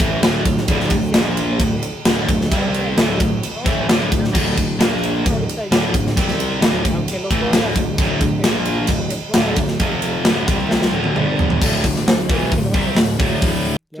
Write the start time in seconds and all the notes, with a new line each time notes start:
0.00 A1 A2 E3 A3, kick, ride
0.22 D1 D2 A2 D3, snare, ride
0.45 D1 D2 A2, kick, ride
0.57 snare
0.68 D1 D2 A2 D3, kick, ride
0.80 snare
0.90 D1 D2 A2, kick, ride
1.14 A#1 A#2 F3 A#3, snare, ride
1.37 ride
1.59 D1 D2 A2, kick, ride
1.83 ride
2.05 D1 D2 A2 D3, snare, ride
2.28 D1 D2 A2, kick, ride
2.41 snare
2.51 C2 C3 G3 C4, kick, ride
2.74 ride
2.97 D1 D2 A2 D3, snare, ride
3.19 D1 D2 A2, kick, ride
3.43 ride
3.64 A1 A2 E3 A3, kick, ride
3.88 D1 D2 A2 D3, snare, ride
4.11 D1 D2 A2, kick, ride
4.24 snare
4.33 D1 D2 A2 D3, kick, crash
4.57 D1 D2 A2, kick, ride
4.79 A#1 A#2 F3 A#3, snare, ride
5.03 ride
5.25 D1 D2 A2, kick, ride
5.49 ride
5.71 D1 D2 A2 D3, snare, ride
5.94 D1 D2 A2, kick, ride
6.07 snare
6.17 C2 C3 G3 C4, kick, ride
6.28 snare
6.40 ride
6.61 D1 D2 A2 D3, snare, ride
6.85 D1 D2 A2, kick, ride
7.08 ride
7.31 A1 A2 E3 A3, kick, ride
7.53 D1 D2 A2 D3, snare, ride
7.76 D1 D2 A2, kick, ride
7.98 D1 D2 A2 D3, kick, ride
8.21 D1 D2 A2, kick, ride
8.43 A#1 A#2 F3 A#3, snare, ride
8.65 ride
8.87 D1 D2 A2, kick, ride
9.10 ride
9.34 D1 D2 A2 D3, snare, ride
9.56 D1 D2 A2, kick, ride
9.68 snare
9.79 F1 F2 C3 F3, kick, ride
10.02 ride
10.25 D1 D2 A2 D3, snare, ride
10.48 C2 C3 G3 C4, kick, ride
10.71 snare
10.82 snare
10.92 D1 D2 A2 D3
11.04 high tom
11.15 G1 G2 D3 G3, mid tom
11.39 floor tom
11.50 floor tom
11.61 D1 D2 A2 D3, kick, crash
11.84 D1 D2 A2, kick, open hi-hat
11.96 snare
12.06 D1 D2 A2, snare, open hi-hat
12.29 E1 E2 B2 E3, kick, open hi-hat
12.52 D1 D2 A2, kick, open hi-hat
12.73 C2 C3 G3 C4, kick, open hi-hat
12.95 D1 D2 A2, snare, open hi-hat
13.19 D1 D2 A2 D3, kick, open hi-hat
13.42 kick, open hi-hat
13.65 open hi-hat